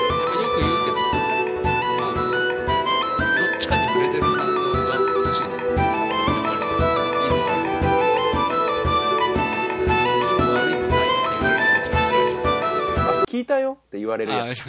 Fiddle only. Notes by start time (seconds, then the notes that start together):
5.76 G4
5.93 A4
6.10 C5
6.27 D5
6.44 E5
6.61 D5
6.79 E5
6.95 D5
7.12 D5
7.30 B4
7.47 A4
7.64 G4
7.81 G4
7.98 A4
8.15 C5
8.32 D5
8.50 E5
8.67 D5
8.85 D5
9.35 A4
9.87 A4
10.05 B4
10.21 D5
10.39 E5
10.56 F#5
10.90 B4
11.07 C5
11.24 E5
11.41 G5
11.54 A5 B5
11.93 A4
12.10 B4
12.44 D5
12.62 E5
12.79 D5
12.96 E5